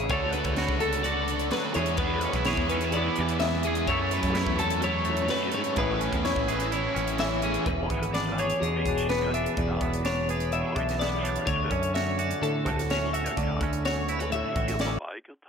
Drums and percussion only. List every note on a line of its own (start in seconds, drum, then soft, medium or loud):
0.09 kick loud
0.09 closed hi-hat medium
0.33 closed hi-hat medium
0.44 kick medium
0.44 closed hi-hat medium
0.56 snare loud
0.56 closed hi-hat medium
0.69 kick medium
0.80 closed hi-hat medium
0.93 closed hi-hat medium
1.04 closed hi-hat medium
1.28 closed hi-hat medium
1.39 closed hi-hat medium
1.51 snare loud
1.51 closed hi-hat medium
1.74 closed hi-hat medium
1.86 closed hi-hat medium
1.97 kick loud
1.97 closed hi-hat medium
2.21 closed hi-hat medium
2.33 kick medium
2.33 closed hi-hat medium
2.45 snare loud
2.45 closed hi-hat medium
2.57 kick medium
2.69 closed hi-hat medium
2.81 closed hi-hat medium
2.92 closed hi-hat medium
3.16 closed hi-hat medium
3.28 closed hi-hat medium
3.40 snare medium
3.40 closed hi-hat medium
3.53 snare soft
3.63 closed hi-hat medium
3.75 closed hi-hat medium
3.87 kick medium
3.87 closed hi-hat medium
4.11 closed hi-hat medium
4.23 kick medium
4.23 closed hi-hat medium
4.35 snare loud
4.35 closed hi-hat medium
4.47 kick medium
4.59 closed hi-hat medium
4.70 closed hi-hat medium
4.82 closed hi-hat medium
5.05 closed hi-hat medium
5.17 closed hi-hat medium
5.28 snare loud
5.28 closed hi-hat medium
5.52 closed hi-hat medium
5.64 closed hi-hat medium
5.76 kick loud
5.76 closed hi-hat medium
6.01 closed hi-hat medium
6.13 kick medium
6.13 closed hi-hat medium
6.25 snare loud
6.25 closed hi-hat medium
6.36 kick medium
6.48 closed hi-hat medium
6.60 closed hi-hat medium
6.72 closed hi-hat medium
6.96 closed hi-hat medium
7.07 closed hi-hat medium
7.18 snare loud
7.18 closed hi-hat soft
7.42 closed hi-hat medium
7.54 closed hi-hat medium
7.66 kick medium
7.66 closed hi-hat medium
7.90 kick medium
7.90 closed hi-hat medium
8.03 closed hi-hat medium
8.14 snare loud
8.14 closed hi-hat medium
8.38 closed hi-hat medium
8.50 closed hi-hat medium
8.63 closed hi-hat medium
8.86 kick medium
8.86 closed hi-hat medium
8.98 closed hi-hat medium
9.09 snare medium
9.09 closed hi-hat soft
9.34 closed hi-hat medium
9.46 closed hi-hat medium
9.57 kick medium
9.57 closed hi-hat medium
9.81 kick medium
9.81 closed hi-hat medium
9.93 closed hi-hat medium
10.05 snare loud
10.05 closed hi-hat medium
10.29 closed hi-hat medium
10.40 closed hi-hat medium
10.52 closed hi-hat medium
10.76 kick medium
10.76 closed hi-hat medium
10.89 snare soft
10.89 closed hi-hat medium
11.01 snare medium
11.01 closed hi-hat medium
11.25 closed hi-hat medium
11.36 closed hi-hat medium
11.47 kick loud
11.47 closed hi-hat medium
11.71 kick medium
11.71 closed hi-hat medium
11.83 closed hi-hat medium
11.95 snare loud
11.95 closed hi-hat medium
12.19 closed hi-hat medium
12.31 closed hi-hat medium
12.43 closed hi-hat medium
12.66 kick medium
12.66 closed hi-hat medium
12.79 snare soft
12.79 closed hi-hat medium
12.90 snare loud
12.90 closed hi-hat medium
13.14 closed hi-hat medium
13.26 closed hi-hat medium
13.37 kick loud
13.37 closed hi-hat medium
13.61 kick medium
13.61 closed hi-hat medium
13.73 closed hi-hat medium
13.85 snare loud
13.85 closed hi-hat medium
14.09 closed hi-hat medium
14.20 closed hi-hat medium
14.32 closed hi-hat medium
14.56 kick medium
14.56 closed hi-hat medium
14.68 snare soft
14.68 closed hi-hat medium
14.79 snare medium
14.79 closed hi-hat medium